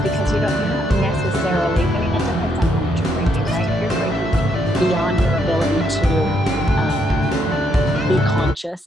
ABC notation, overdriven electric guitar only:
X:1
M:4/4
L:1/8
Q:1/4=140
K:Ddor
V:1 name="Overdriven electric guitar" clef=bass
[D,A,D] [D,A,D] [D,A,D] [D,A,D] [D,A,D] [D,A,D] [D,A,D] [D,A,D] | [E,,B,,E,] [E,,B,,E,] [E,,B,,E,] [E,,B,,E,] [E,,B,,E,] [E,,B,,E,] [E,,B,,E,] [A,,E,A,] | [A,,E,A,] [A,,E,A,] [A,,E,A,] [A,,E,A,] [A,,E,A,] [A,,E,A,] [A,,E,A,] [A,,E,A,] | [G,,D,G,] [G,,D,G,] [G,,D,G,] [G,,D,G,] [G,,D,G,] [G,,D,G,] [G,,D,G,] [D,A,D] |
[D,A,D] [D,A,D] [D,A,D] [D,A,D] [D,A,D] [D,A,D] [D,A,D] [D,A,D] |]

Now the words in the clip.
because you don't you're not necessarily I mean it depends on how much you're drinking, right? If you're drinking beyond your ability to um, be conscious